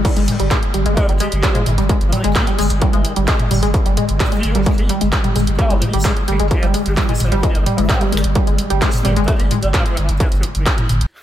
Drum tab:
CC |x---------------|----------------|----------------|----------------|
HH |xxoxxxoxxxoxxxox|xxoxxxoxxxoxxxox|xxoxxxoxxxoxxxox|xxoxxxoxxxoxxxox|
CP |----x-------x---|----x-------x---|----x-------x---|----x-------x---|
T2 |--o-o--------oo-|--o-o--------oo-|--o-o--------oo-|--o-o--------oo-|
BD |o---o---o---o---|o---o---o---o---|o---o---o---o---|o---o---o---o---|

CC |----------------|----------------|
HH |xxoxxxoxxxoxxxox|xxoxxxoxxxoxxxox|
CP |----x-------x---|----x-------x---|
T2 |--o-o--------oo-|--o-o--------oo-|
BD |o---o---o---o---|o---o---o---o---|